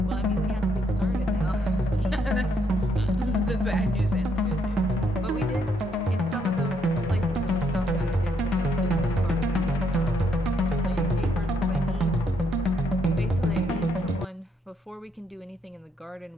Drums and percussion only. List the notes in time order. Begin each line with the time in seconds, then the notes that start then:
0.11 closed hi-hat
0.24 closed hi-hat
0.37 closed hi-hat
0.50 closed hi-hat
0.63 closed hi-hat, percussion blips
0.76 closed hi-hat
0.89 closed hi-hat
1.02 closed hi-hat, percussion blips
1.15 closed hi-hat
1.28 closed hi-hat, percussion blips
1.41 closed hi-hat
1.53 closed hi-hat
1.66 closed hi-hat
1.80 closed hi-hat
1.93 closed hi-hat
2.06 closed hi-hat
2.18 closed hi-hat
2.31 closed hi-hat
2.44 closed hi-hat
2.57 closed hi-hat
2.70 closed hi-hat, percussion blips
2.83 closed hi-hat
2.96 closed hi-hat, percussion blips
3.09 closed hi-hat
3.22 closed hi-hat
3.35 closed hi-hat
3.48 closed hi-hat
3.60 closed hi-hat
3.73 closed hi-hat
3.87 closed hi-hat
3.99 closed hi-hat
4.12 closed hi-hat
4.25 closed hi-hat
4.38 closed hi-hat
4.51 closed hi-hat
4.64 closed hi-hat
4.77 closed hi-hat, percussion blips
4.90 closed hi-hat
5.03 closed hi-hat
5.16 closed hi-hat, percussion blips
5.29 closed hi-hat
5.41 closed hi-hat, percussion blips
5.54 closed hi-hat
5.67 closed hi-hat
5.80 closed hi-hat
5.93 closed hi-hat
6.06 closed hi-hat
6.19 closed hi-hat
6.32 closed hi-hat
6.45 closed hi-hat
6.58 closed hi-hat
6.71 closed hi-hat
6.84 closed hi-hat, percussion blips
6.96 closed hi-hat
7.09 closed hi-hat, percussion blips
7.23 closed hi-hat
7.35 closed hi-hat
7.48 closed hi-hat
7.61 closed hi-hat
7.74 closed hi-hat
7.87 closed hi-hat
8.00 closed hi-hat
8.13 closed hi-hat
8.26 closed hi-hat
8.39 closed hi-hat
8.52 closed hi-hat
8.65 closed hi-hat
8.78 closed hi-hat
8.91 closed hi-hat, percussion blips
9.04 closed hi-hat
9.16 closed hi-hat
9.29 closed hi-hat, percussion blips
9.42 closed hi-hat
9.55 closed hi-hat, percussion blips
9.68 closed hi-hat
9.81 closed hi-hat
9.94 closed hi-hat
10.07 closed hi-hat
10.20 closed hi-hat
10.33 closed hi-hat
10.46 closed hi-hat
10.59 closed hi-hat
10.72 closed hi-hat
10.85 closed hi-hat
10.97 closed hi-hat, percussion blips
11.10 closed hi-hat
11.23 closed hi-hat, percussion blips
11.36 closed hi-hat
11.49 closed hi-hat
11.62 closed hi-hat
11.75 closed hi-hat
11.88 closed hi-hat
12.01 closed hi-hat
12.14 closed hi-hat
12.27 closed hi-hat
12.40 closed hi-hat
12.53 closed hi-hat
12.65 closed hi-hat
12.78 closed hi-hat
12.91 closed hi-hat
13.04 closed hi-hat, percussion blips
13.17 closed hi-hat
13.30 closed hi-hat
13.43 closed hi-hat, percussion blips
13.56 closed hi-hat, percussion blips
13.69 closed hi-hat, percussion blips
13.82 closed hi-hat
13.95 closed hi-hat
14.08 closed hi-hat
14.21 closed hi-hat